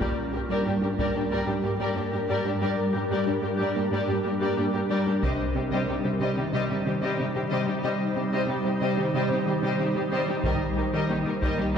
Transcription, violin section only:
0.01 0.16 A#4 soft
0.01 0.16 D5 soft
0.34 0.41 G4 soft
0.34 0.40 A#4 soft
0.50 0.65 A#4 soft
0.50 0.65 D5 soft
0.66 0.73 D4 soft
0.66 0.73 G4 soft
0.82 0.89 G4 soft
0.82 0.89 A#4 soft
0.99 1.14 A#4 soft
0.99 1.14 D5 soft
1.15 1.22 D4 soft
1.15 1.22 G4 soft
1.31 1.47 A#4 soft
1.31 1.46 D5 soft
1.48 1.55 D4 soft
1.48 1.54 G4 soft
1.64 1.71 G4 soft
1.64 1.71 A#4 soft
1.80 1.96 A#4 soft
1.80 1.95 D5 soft
1.96 2.03 D4 soft
1.96 2.03 G4 soft
2.13 2.20 G4 soft
2.13 2.20 A#4 soft
2.29 2.44 A#4 soft
2.29 2.45 D5 soft
2.46 2.52 D4 soft
2.46 2.52 G4 soft
2.62 2.77 A#4 soft
2.62 2.77 D5 soft
2.95 3.02 G4 soft
2.95 3.02 A#4 soft
3.11 3.26 A#4 soft
3.11 3.26 D5 soft
3.28 3.34 D4 soft
3.28 3.34 G4 soft
3.44 3.51 G4 soft
3.44 3.51 A#4 soft
3.61 3.76 A#4 soft
3.61 3.76 D5 soft
3.77 3.84 D4 soft
3.77 3.84 G4 soft
3.93 4.08 A#4 soft
3.93 4.08 D5 soft
4.10 4.16 D4 soft
4.10 4.16 G4 soft
4.26 4.32 G4 soft
4.26 4.32 A#4 soft
4.42 4.57 A#4 soft
4.42 4.57 D5 soft
4.58 4.65 D4 soft
4.58 4.65 G4 soft
4.75 4.81 G4 soft
4.75 4.81 A#4 soft
4.90 5.06 A#4 medium
4.90 5.06 D5 medium
5.07 5.14 D4 soft
5.07 5.14 G4 soft
5.23 5.38 C5 soft
5.23 5.38 D#5 soft
5.56 5.62 G4 soft
5.56 5.62 C5 soft
5.71 5.87 C5 soft
5.71 5.87 D#5 soft
5.88 5.94 D#4 soft
5.88 5.94 G4 soft
6.04 6.11 G4 soft
6.04 6.11 C5 soft
6.20 6.36 C5 soft
6.20 6.36 D#5 soft
6.37 6.44 D#4 soft
6.37 6.44 G4 soft
6.53 6.68 C5 soft
6.53 6.68 D#5 soft
6.69 6.76 D#4 soft
6.69 6.76 G4 soft
6.86 6.92 G4 soft
6.86 6.92 C5 soft
7.02 7.17 C5 soft
7.02 7.17 D#5 soft
7.18 7.25 D#4 soft
7.18 7.25 G4 soft
7.35 7.41 G4 soft
7.35 7.42 C5 soft
7.50 7.66 C5 medium
7.50 7.66 D#5 medium
7.67 7.74 D#4 soft
7.67 7.74 G4 soft
7.83 7.99 C5 soft
7.83 7.99 D#5 medium
8.16 8.22 G4 soft
8.16 8.22 C5 soft
8.32 8.48 C5 soft
8.32 8.48 D#5 medium
8.48 8.55 D#4 soft
8.48 8.55 G4 soft
8.64 8.71 G4 soft
8.64 8.71 C5 soft
8.81 8.97 C5 soft
8.81 8.97 D#5 soft
8.98 9.05 D#4 soft
8.98 9.04 G4 soft
9.15 9.30 C5 soft
9.15 9.30 D#5 soft
9.31 9.38 D#4 soft
9.31 9.38 G4 soft
9.47 9.54 G4 soft
9.47 9.54 C5 soft
9.64 9.79 C5 soft
9.64 9.79 D#5 medium
9.80 9.86 D#4 soft
9.80 9.86 G4 soft
9.96 10.02 G4 soft
9.96 10.02 C5 soft
10.12 10.27 C5 medium
10.12 10.27 D#5 medium
10.29 10.35 D#4 soft
10.29 10.35 G4 soft
10.45 10.60 A#4 medium
10.45 10.60 D#5 medium
10.77 10.84 G4 soft
10.77 10.84 A#4 soft
10.94 11.09 A#4 medium
10.94 11.09 D#5 medium
11.10 11.17 D#4 soft
11.10 11.17 G4 soft
11.27 11.33 G4 soft
11.27 11.33 A#4 soft
11.43 11.58 A#4 medium
11.43 11.58 D#5 medium
11.60 11.66 D#4 soft
11.60 11.66 G4 soft

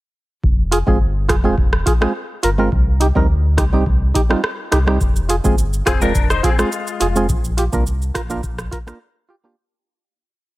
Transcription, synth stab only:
0.71 0.78 F4 medium
0.71 0.79 G#4 medium
0.87 0.98 G#3 medium
0.87 0.98 C4 medium
0.87 0.98 F4 medium
0.87 0.98 G#4 medium
1.29 1.35 F4 medium
1.29 1.36 G#4 medium
1.44 1.55 G#3 medium
1.44 1.55 C4 medium
1.44 1.55 F4 medium
1.44 1.56 G#4 medium
1.86 1.92 F4 loud
1.86 1.93 G#4 loud
2.01 2.12 G#3 medium
2.01 2.12 C4 medium
2.01 2.13 F4 medium
2.01 2.13 G#4 medium
2.43 2.49 F4 medium
2.43 2.50 A#4 medium
2.58 2.69 G#3 medium
2.58 2.69 C4 medium
2.58 2.70 F4 medium
2.58 2.70 A#4 medium
3.00 3.07 D#4 medium
3.00 3.07 G4 medium
3.15 3.26 G3 medium
3.15 3.27 C4 medium
3.15 3.27 D#4 medium
3.15 3.27 A#4 medium
3.57 3.64 D#4 medium
3.57 3.64 G4 medium
3.73 3.84 G3 medium
3.73 3.84 C4 medium
3.73 3.84 D#4 medium
3.73 3.84 G4 medium
4.14 4.21 D#4 medium
4.14 4.22 G4 loud
4.29 4.41 G3 medium
4.29 4.41 C4 medium
4.29 4.41 D#4 medium
4.29 4.41 F4 medium
4.72 4.78 D#4 medium
4.72 4.79 G4 medium
4.87 4.98 G3 medium
4.87 4.98 C4 medium
4.87 4.98 D#4 medium
4.87 4.99 G4 medium
5.29 5.35 F4 medium
5.29 5.36 G#4 medium
5.44 5.55 G#3 medium
5.44 5.55 C4 medium
5.44 5.55 F4 medium
5.44 5.56 G#4 medium
5.86 5.92 F4 medium
5.86 5.93 G#4 loud
6.01 6.12 G#3 medium
6.01 6.12 C4 medium
6.01 6.13 F4 medium
6.01 6.13 A#4 medium
6.43 6.49 F4 medium
6.43 6.50 G#4 loud
6.58 6.69 G#3 medium
6.58 6.70 C4 medium
6.58 6.70 F4 medium
6.58 6.70 G#4 medium
7.00 7.07 F4 medium
7.00 7.07 G#4 medium
7.16 7.27 G#3 medium
7.16 7.27 C4 medium
7.16 7.27 F4 medium
7.16 7.27 G#4 medium
7.57 7.64 F4 medium
7.57 7.64 G4 loud
7.72 7.84 A#3 medium
7.72 7.84 D4 medium
7.72 7.84 F4 medium
7.72 7.84 A#4 medium
8.14 8.21 F4 medium
8.14 8.22 A#4 loud
8.29 8.41 A#3 medium
8.29 8.41 D4 medium
8.29 8.41 F4 medium
8.29 8.41 A#4 medium
8.71 8.78 F4 medium
8.71 8.79 A#4 loud
8.87 8.98 A#3 medium
8.87 8.98 D4 medium
8.87 8.98 F4 medium
8.87 8.98 A#4 medium
9.29 9.35 F4 medium
9.29 9.36 G4 medium
9.44 9.55 A#3 medium
9.44 9.55 D4 medium
9.44 9.55 F4 medium
9.44 9.56 G4 medium

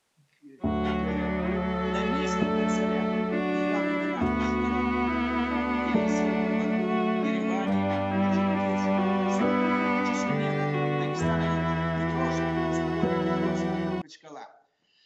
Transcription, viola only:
0.63 1.09 F#4 soft
1.08 1.54 D4 soft
1.53 3.32 A4 medium
3.33 3.78 F#4 soft
3.76 4.22 E4 soft
4.20 5.08 F#4 medium
5.07 5.52 E4 medium
5.51 6.79 D4 medium
6.79 7.24 F#4 medium
7.23 7.67 C#4 medium
7.66 8.12 D4 medium
8.11 8.55 E4 medium
8.54 8.99 D4 medium
8.97 9.42 F#4 medium
9.40 9.86 E4 medium
9.85 10.28 D4 medium
10.29 10.75 G4 medium
10.74 11.20 F#4 medium
11.19 12.02 E4 medium
12.10 12.58 G4 medium
12.56 13.04 F#4 soft
13.02 13.47 E4 medium
13.46 13.93 G4 soft
13.91 14.02 F#4 soft

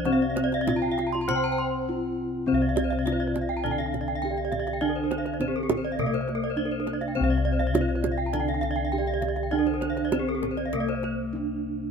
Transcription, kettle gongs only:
0.00 1.27 C2 loud
0.06 1.85 C4 medium
0.68 0.76 D4 soft
1.29 3.03 C3 medium
1.89 1.97 D4 soft
2.47 4.19 C4 medium
2.52 5.97 C2 medium
3.06 3.14 D4 soft
4.23 4.31 D4 soft
4.82 5.39 D4 medium
5.40 5.48 D4 soft
5.99 7.70 C3 medium
6.57 6.65 D4 soft
7.16 8.89 C4 medium
7.21 10.72 C2 loud
7.75 7.83 D4 medium
8.93 9.01 D4 soft
9.53 10.12 D4 medium
10.13 10.21 D4 medium
10.73 11.90 C3 soft
11.35 11.43 D4 soft

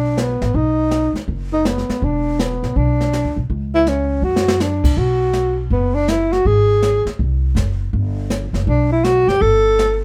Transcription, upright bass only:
0.00 0.38 B1 medium
0.41 0.53 A1 medium
0.54 1.11 B1 medium
1.14 muted upright bass stroke soft
1.28 1.85 F#1 medium
1.89 muted upright bass stroke soft
2.02 2.59 E1 medium
2.63 2.75 B1 medium
2.76 3.22 B1 medium
3.24 3.36 D2 soft
3.36 3.48 B1 medium
3.50 4.20 C#2 medium
4.22 4.80 F#2 medium
4.84 4.96 C2 medium
4.97 5.67 B1 medium
5.70 6.41 F#1 medium
6.45 7.02 G#1 medium
7.05 muted upright bass stroke soft
7.19 7.53 C2 medium
7.55 7.90 F#1 medium
7.93 8.50 G1 medium
8.53 8.65 F#1 medium
8.67 9.24 B1 medium
9.27 9.39 F#1 medium
9.41 10.04 G1 medium

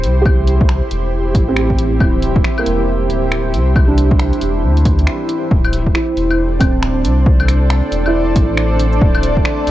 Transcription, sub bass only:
0.04 0.81 C2 medium
0.91 1.34 E1 loud
1.35 2.00 A1 medium
2.01 2.43 D1 loud
2.66 3.09 E1 loud
3.10 3.56 D1 medium
3.54 4.32 C2 medium
4.41 4.65 E1 loud
4.63 5.07 D2 medium
5.51 5.94 D1 loud
6.16 6.59 E1 loud
6.61 7.06 D1 medium
7.05 7.82 C2 medium
7.92 8.35 E1 loud
8.36 9.00 A1 loud
9.02 9.44 D1 medium

